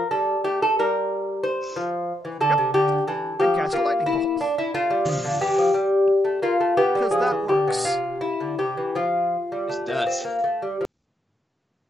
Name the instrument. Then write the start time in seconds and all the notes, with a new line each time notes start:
lute
Already playing: A#4
0.11 G3 A4
0.44 A3 G4
0.62 A4
0.79 G3 A#4
1.43 C5
1.76 F3
2.25 E3
2.41 D3 A4
2.58 C3
2.74 D3 G4
3.07 E3 A4
3.40 F3 G4
3.73 A#3 F4
4.06 E4
4.41 D4
4.58 E4
4.74 A3 F4
4.90 G3
5.08 F3
5.25 D3
5.41 E3 G4
5.58 F3
5.74 G3
6.25 A3
6.42 A#3 F4
6.60 A3
6.77 B3 G4
6.95 G3
7.11 F3 G#4
7.31 E3
7.48 D3 G4
7.68 B2
7.85 C3 F4
8.21 E4
8.40 D3
8.59 C3 G4
8.77 E3
8.95 F3 F4
9.52 G3
9.69 A3
9.88 A#3
10.07 C4
10.25 A#3
10.44 A3
10.62 G3
10.81 F3